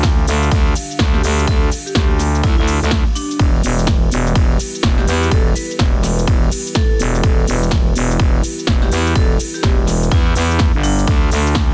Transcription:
0.00 0.26 D2 loud
0.00 3.36 D4 medium
0.00 11.03 G4 medium
0.00 3.36 F5 medium
0.00 kick loud
0.00 snare loud
0.00 ride medium
0.04 shaker soft
0.27 0.50 D2 loud
0.27 open hi-hat loud
0.27 shaker medium
0.43 shaker soft
0.51 0.74 D2 loud
0.51 kick loud
0.51 ride medium
0.51 shaker soft
0.75 open hi-hat loud
0.75 shaker medium
0.91 shaker soft
0.99 1.22 D2 loud
0.99 kick loud
0.99 snare loud
0.99 ride medium
0.99 shaker soft
1.14 1.20 G4 medium
1.14 snare soft
1.24 1.46 D2 loud
1.24 1.33 G4 medium
1.24 open hi-hat loud
1.24 shaker medium
1.39 shaker soft
1.47 1.70 D2 loud
1.47 1.61 A4 medium
1.47 kick loud
1.47 ride medium
1.47 shaker soft
1.72 open hi-hat loud
1.72 shaker medium
1.86 1.92 G4 medium
1.86 shaker soft
1.95 2.42 D2 loud
1.95 2.05 G4 medium
1.95 kick loud
1.95 snare loud
1.95 ride medium
1.95 shaker soft
2.19 snare soft
2.19 open hi-hat loud
2.19 shaker medium
2.35 shaker soft
2.43 2.56 D2 loud
2.43 2.53 E4 medium
2.43 kick loud
2.43 ride medium
2.43 shaker soft
2.58 2.80 D2 loud
2.58 2.64 E4 medium
2.68 open hi-hat loud
2.68 shaker medium
2.82 3.04 D2 loud
2.82 shaker soft
2.91 kick loud
2.91 snare loud
2.91 ride medium
2.91 shaker soft
3.15 3.45 D4 medium
3.15 open hi-hat loud
3.15 shaker medium
3.31 shaker soft
3.39 3.62 E1 loud
3.39 11.03 E4 medium
3.39 11.03 B4 medium
3.39 kick loud
3.39 ride medium
3.39 shaker soft
3.63 4.10 E1 loud
3.63 open hi-hat loud
3.63 shaker medium
3.79 shaker soft
3.87 kick loud
3.87 snare loud
3.87 ride medium
3.87 shaker soft
4.11 4.34 E1 loud
4.11 open hi-hat loud
4.11 shaker medium
4.27 shaker soft
4.35 4.58 E1 loud
4.35 kick loud
4.35 ride medium
4.35 shaker soft
4.59 open hi-hat loud
4.59 shaker medium
4.75 shaker soft
4.83 5.06 E1 loud
4.83 kick loud
4.83 snare loud
4.83 ride medium
4.83 shaker soft
4.98 5.04 G4 medium
4.98 snare soft
5.07 5.30 E2 loud
5.07 5.17 G4 medium
5.07 open hi-hat loud
5.07 shaker medium
5.23 shaker soft
5.31 5.54 E1 loud
5.31 5.45 A4 medium
5.31 kick loud
5.31 ride medium
5.31 shaker soft
5.55 5.69 B4 medium
5.55 open hi-hat loud
5.55 shaker medium
5.71 shaker soft
5.79 6.26 E1 loud
5.79 kick loud
5.79 snare loud
5.79 ride medium
5.79 shaker soft
6.03 snare soft
6.03 open hi-hat loud
6.03 shaker medium
6.19 shaker soft
6.27 6.50 E1 loud
6.27 kick loud
6.27 ride medium
6.27 shaker soft
6.52 open hi-hat loud
6.52 shaker medium
6.67 shaker soft
6.75 7.44 A4 medium
6.75 kick loud
6.75 snare loud
6.75 ride medium
6.75 shaker soft
7.00 7.22 E1 loud
7.00 open hi-hat loud
7.00 shaker medium
7.15 shaker soft
7.24 7.46 E1 loud
7.24 kick loud
7.24 ride medium
7.24 shaker soft
7.47 7.94 E1 loud
7.47 open hi-hat loud
7.47 shaker medium
7.63 shaker soft
7.71 kick loud
7.71 snare loud
7.71 ride medium
7.71 shaker soft
7.96 8.18 E1 loud
7.96 open hi-hat loud
7.96 shaker medium
8.11 shaker soft
8.20 8.42 E1 loud
8.20 kick loud
8.20 ride medium
8.20 shaker soft
8.44 open hi-hat loud
8.44 shaker medium
8.59 shaker soft
8.67 8.90 E1 loud
8.67 kick loud
8.67 snare loud
8.67 ride medium
8.67 shaker soft
8.82 8.88 G4 medium
8.82 snare soft
8.91 9.14 E2 loud
8.91 9.01 G4 medium
8.91 open hi-hat loud
8.91 shaker medium
9.07 shaker soft
9.15 9.38 E1 loud
9.15 9.29 A4 medium
9.15 kick loud
9.15 ride medium
9.15 shaker soft
9.39 open hi-hat loud
9.39 shaker medium
9.54 9.60 G4 medium
9.54 shaker soft
9.63 10.10 E1 loud
9.63 9.73 G4 medium
9.63 kick loud
9.63 snare loud
9.63 ride medium
9.63 shaker soft
9.87 snare soft
9.87 open hi-hat loud
9.87 shaker medium
10.03 shaker soft
10.11 10.34 E2 loud
10.11 10.21 E4 medium
10.11 kick loud
10.11 ride medium
10.11 shaker soft
10.26 10.32 E4 medium
10.35 10.72 E2 loud
10.35 open hi-hat loud
10.35 shaker medium
10.51 shaker soft
10.59 kick loud
10.59 snare loud
10.59 ride medium
10.59 shaker soft
10.74 11.06 G1 loud
10.83 11.13 D4 medium
10.83 open hi-hat loud
10.83 shaker medium
10.99 shaker soft
11.07 11.30 D2 loud
11.07 11.74 D4 medium
11.07 11.74 A4 medium
11.07 11.74 F5 medium
11.07 kick loud
11.07 ride medium
11.07 shaker soft
11.31 11.74 D2 loud
11.31 open hi-hat loud
11.31 shaker medium
11.47 shaker soft
11.55 kick loud
11.55 snare loud
11.55 ride medium
11.55 shaker soft

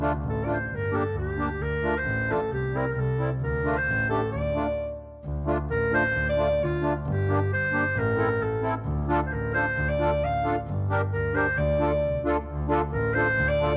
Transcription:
0.00 0.12 A3 medium
0.00 0.12 D4 medium
0.00 0.13 F4 medium
0.23 0.50 A1 medium
0.29 0.46 A4 medium
0.44 0.57 A3 medium
0.44 0.58 D4 medium
0.44 0.58 F4 medium
0.44 0.54 D5 medium
0.53 0.67 C5 medium
0.67 0.96 G1 medium
0.67 0.76 C5 soft
0.75 0.97 A#4 medium
0.90 1.03 A#3 medium
0.90 1.03 D4 medium
0.90 1.04 G4 medium
0.95 1.16 A4 medium
1.13 1.41 D2 medium
1.18 1.63 G4 medium
1.37 1.49 A#3 medium
1.37 1.49 D4 soft
1.37 1.50 G4 medium
1.59 1.87 D2 medium
1.59 1.99 A#4 medium
1.82 1.94 A3 medium
1.82 1.94 D4 medium
1.82 1.95 F4 medium
1.98 2.33 C5 loud
2.05 2.32 A1 loud
2.28 2.39 A3 medium
2.28 2.40 D4 medium
2.28 2.41 F4 medium
2.28 2.53 A4 medium
2.49 2.77 C2 medium
2.53 2.78 G4 medium
2.73 2.85 G3 medium
2.73 2.85 C4 medium
2.73 2.86 E4 medium
2.73 2.91 A#4 medium
2.91 3.22 C2 loud
2.91 3.01 A#4 medium
2.99 3.32 A4 medium
3.18 3.30 G3 medium
3.18 3.30 C4 medium
3.18 3.30 E4 medium
3.40 3.68 D2 medium
3.40 3.79 A#4 medium
3.64 3.76 A3 medium
3.64 3.76 D4 medium
3.64 3.76 F4 medium
3.77 4.09 C5 loud
3.87 4.14 A1 loud
4.09 4.21 A3 medium
4.09 4.21 D4 medium
4.09 4.22 G4 medium
4.09 4.31 A4 medium
4.32 4.60 D2 medium
4.32 4.96 D5 medium
4.54 4.66 A3 medium
4.54 4.67 D4 medium
4.54 4.67 F4 medium
5.24 5.51 D2 medium
5.46 5.57 A3 medium
5.46 5.58 D4 medium
5.46 5.58 F4 medium
5.70 5.97 A1 medium
5.70 5.91 A#4 loud
5.91 6.03 A3 medium
5.91 6.03 D4 medium
5.91 6.03 F4 medium
5.91 6.25 C5 loud
6.14 6.42 D2 medium
6.29 6.66 D5 loud
6.36 6.48 A3 medium
6.36 6.48 D4 medium
6.36 6.49 F4 medium
6.61 6.88 D2 medium
6.61 6.96 F4 medium
6.81 6.93 A3 medium
6.81 6.93 D4 medium
6.81 6.94 F4 medium
7.06 7.33 G1 loud
7.06 7.49 G4 medium
7.27 7.39 A#3 medium
7.27 7.39 D4 medium
7.27 7.40 G4 medium
7.51 7.78 G1 medium
7.51 8.00 C5 medium
7.72 7.84 A#3 medium
7.72 7.84 D4 medium
7.72 7.84 G4 medium
7.96 8.23 A1 loud
7.96 8.44 A#4 loud
8.16 8.29 C4 medium
8.16 8.29 E4 medium
8.16 8.29 A4 medium
8.41 8.68 A1 medium
8.41 8.76 A4 medium
8.62 8.74 C4 medium
8.62 8.74 E4 medium
8.62 8.75 A4 medium
8.85 9.13 D2 loud
9.08 9.20 D4 medium
9.08 9.20 F4 medium
9.08 9.21 A4 medium
9.26 9.34 C5 medium
9.32 9.59 A1 medium
9.32 9.53 A#4 medium
9.54 9.65 D4 medium
9.54 9.66 F4 medium
9.54 9.66 A4 medium
9.54 9.90 C5 medium
9.77 10.04 D2 loud
9.89 10.26 D5 loud
9.99 10.10 D4 medium
9.99 10.11 F4 medium
9.99 10.12 A4 medium
10.23 10.50 A1 medium
10.23 10.57 F5 medium
10.44 10.56 D4 medium
10.44 10.56 F4 medium
10.44 10.56 A4 medium
10.67 10.95 G1 loud
10.89 11.01 D4 medium
10.89 11.01 G4 medium
10.89 11.02 A#4 medium
11.13 11.40 D2 medium
11.13 11.37 A#4 medium
11.34 11.46 D4 medium
11.34 11.47 G4 medium
11.34 11.47 A#4 medium
11.34 11.59 C5 medium
11.57 11.85 D2 loud
11.57 12.26 D5 loud
11.79 11.91 D4 medium
11.79 11.92 F4 medium
11.79 11.92 A4 medium
12.04 12.24 C2 medium
12.25 12.46 D2 medium
12.25 12.37 D4 medium
12.25 12.37 F4 medium
12.25 12.37 A4 medium
12.47 12.74 D2 loud
12.68 12.81 D4 medium
12.68 12.81 F4 medium
12.68 12.82 A4 medium
12.92 13.20 A1 medium
12.92 13.15 A#4 loud
13.14 13.27 D4 medium
13.14 13.27 F4 medium
13.14 13.28 A4 medium
13.14 13.50 C5 loud
13.37 13.65 D2 loud
13.48 13.77 D5 loud
13.60 13.72 D4 medium
13.60 13.73 F4 medium
13.60 13.73 A4 medium

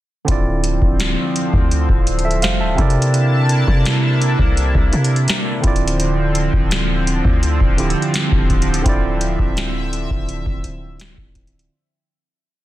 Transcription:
0.25 0.80 D1 loud
0.25 2.72 D3 medium
0.25 2.76 D3 medium
0.25 2.76 F3 medium
0.25 2.73 C4 medium
0.25 2.76 C4 medium
0.25 2.74 E4 medium
0.25 kick loud
0.25 closed hi-hat medium
0.30 2.75 F4 medium
0.30 2.05 D5 medium
0.64 closed hi-hat medium
0.82 1.16 D1 loud
0.82 kick medium
1.00 snare loud
1.00 closed hi-hat medium
1.36 closed hi-hat medium
1.53 1.88 D2 loud
1.53 kick medium
1.71 closed hi-hat medium
1.89 2.45 D1 loud
1.89 kick loud
2.07 closed hi-hat medium
2.19 closed hi-hat medium
2.25 2.42 A4 medium
2.25 2.42 E5 medium
2.31 closed hi-hat soft
2.42 2.62 F1 loud
2.42 2.60 C5 medium
2.42 2.60 F5 medium
2.42 snare loud
2.42 closed hi-hat medium
2.60 2.78 D1 medium
2.60 2.95 E5 medium
2.60 2.94 A5 medium
2.75 5.58 C3 medium
2.75 5.61 C3 medium
2.75 3.64 C3 loud
2.75 5.61 A#3 medium
2.75 5.59 C4 medium
2.75 5.61 D4 medium
2.75 5.59 E4 medium
2.75 5.61 E4 medium
2.75 5.61 A5 loud
2.75 kick loud
2.75 closed hi-hat soft
2.79 5.60 A4 medium
2.79 5.61 A#4 medium
2.79 5.62 D5 medium
2.90 closed hi-hat medium
3.02 closed hi-hat medium
3.14 closed hi-hat medium
3.49 closed hi-hat medium
3.68 4.36 C3 loud
3.68 kick medium
3.85 snare loud
3.85 closed hi-hat medium
4.22 closed hi-hat medium
4.39 4.73 C2 loud
4.39 kick medium
4.57 closed hi-hat medium
4.75 4.92 C2 loud
4.75 kick medium
4.93 5.27 C3 loud
4.93 closed hi-hat medium
5.04 closed hi-hat medium
5.16 closed hi-hat soft
5.28 snare loud
5.28 closed hi-hat medium
5.60 6.50 D1 loud
5.60 7.72 D3 medium
5.60 11.67 D3 medium
5.60 11.67 F3 medium
5.60 7.73 C4 medium
5.60 11.67 C4 medium
5.60 7.74 E4 medium
5.60 kick loud
5.60 closed hi-hat soft
5.60 open hi-hat medium
5.66 7.75 F4 medium
5.66 7.76 D5 medium
5.76 closed hi-hat medium
5.88 closed hi-hat medium
6.00 closed hi-hat medium
6.35 closed hi-hat medium
6.53 7.22 D1 loud
6.53 kick medium
6.71 snare loud
6.71 closed hi-hat medium
7.07 closed hi-hat medium
7.25 7.59 D2 loud
7.25 kick medium
7.43 closed hi-hat medium
7.60 7.95 D1 loud
7.60 kick loud
7.77 8.81 D3 medium
7.77 8.83 C4 medium
7.77 8.84 E4 medium
7.77 8.86 F4 medium
7.77 8.86 G4 medium
7.77 closed hi-hat medium
7.90 closed hi-hat medium
8.02 closed hi-hat soft
8.14 snare loud
8.14 closed hi-hat medium
8.32 8.83 D1 loud
8.32 kick medium
8.50 kick medium
8.50 closed hi-hat soft
8.62 closed hi-hat medium
8.74 closed hi-hat medium
8.82 9.37 D1 loud
8.82 11.65 D3 medium
8.82 11.66 C4 medium
8.82 11.67 E4 medium
8.82 11.68 E5 medium
8.82 kick loud
8.82 closed hi-hat medium
8.87 11.68 F4 medium
8.87 11.69 D5 medium
9.21 closed hi-hat medium
9.39 10.08 D1 loud
9.39 kick medium
9.57 snare loud
9.57 closed hi-hat medium
9.93 closed hi-hat medium
10.10 10.45 D1 loud
10.10 kick medium
10.29 closed hi-hat medium
10.46 10.63 D1 loud
10.46 kick loud
10.64 11.16 D1 loud
10.64 closed hi-hat medium
11.00 snare loud
11.00 closed hi-hat medium
11.18 11.69 D1 loud
11.18 kick medium
11.35 kick loud
11.35 closed hi-hat soft
11.35 open hi-hat medium
11.47 closed hi-hat medium
11.59 closed hi-hat medium

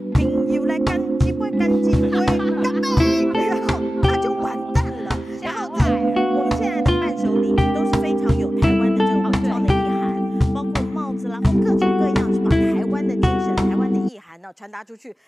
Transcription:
0.00 0.10 B3 medium
0.00 0.12 D4 medium
0.00 0.13 F#4 medium
0.00 0.14 B4 medium
0.12 1.52 A3 medium
0.12 1.53 C4 medium
0.12 cajon bass loud
0.17 1.54 D4 medium
0.17 1.55 F4 medium
0.21 1.57 C5 medium
0.51 cajon slap soft
0.87 cajon slap loud
1.21 cajon bass medium
1.53 2.93 G#3 medium
1.53 2.94 C#4 medium
1.57 2.95 D#4 medium
1.57 2.96 F4 medium
1.57 cajon slap soft
1.62 2.97 B4 medium
1.93 cajon bass medium
2.28 cajon slap loud
2.62 cajon slap soft
2.93 5.74 A3 medium
2.93 5.75 C4 medium
2.93 cajon bass loud
2.98 5.76 E4 medium
2.98 3.31 E4 medium
2.98 5.77 G4 medium
3.02 5.78 C5 medium
3.33 4.00 A4 medium
3.33 cajon slap soft
3.69 cajon slap loud
4.03 5.06 G4 medium
4.03 cajon bass medium
4.42 cajon slap soft
4.75 cajon bass medium
5.10 cajon slap loud
5.45 cajon slap soft
5.76 7.16 A3 medium
5.76 7.17 B3 medium
5.80 7.18 D4 medium
5.80 7.19 F5 medium
5.80 cajon bass loud
5.85 7.21 B4 medium
6.16 6.48 F#4 medium
6.16 cajon slap soft
6.51 cajon slap loud
6.86 7.07 F4 medium
6.86 cajon bass loud
7.18 8.58 G#3 medium
7.18 8.59 C4 medium
7.23 8.60 D4 medium
7.23 8.62 G4 medium
7.23 cajon slap soft
7.28 8.63 A#4 medium
7.58 8.59 G4 medium
7.58 cajon bass medium
7.93 cajon slap loud
8.29 cajon bass medium
8.60 11.40 G3 medium
8.60 11.41 B3 medium
8.60 8.95 E4 loud
8.60 cajon bass loud
8.65 11.42 C4 medium
8.65 11.43 E4 medium
8.69 11.44 A4 medium
8.99 9.65 A4 medium
8.99 cajon slap soft
9.33 cajon slap loud
9.68 10.71 G4 medium
9.68 cajon bass medium
10.08 cajon slap soft
10.41 cajon bass medium
10.75 cajon slap loud
11.09 cajon slap soft
11.43 13.51 G3 medium
11.43 13.52 B3 medium
11.43 cajon bass loud
11.47 13.53 C4 medium
11.47 13.55 E4 medium
11.51 11.56 G4 medium
11.58 13.57 A4 medium
11.81 12.13 F#4 medium
11.81 cajon slap soft
12.16 cajon slap loud
12.51 12.71 E4 medium
12.51 cajon bass medium
12.90 cajon slap soft
13.23 14.10 F#4 medium
13.23 cajon bass medium
13.54 14.10 G3 soft
13.54 14.10 B3 soft
13.54 14.10 C4 soft
13.54 14.10 E4 soft
13.54 cajon slap loud
13.59 14.10 A4 soft
13.92 cajon slap soft

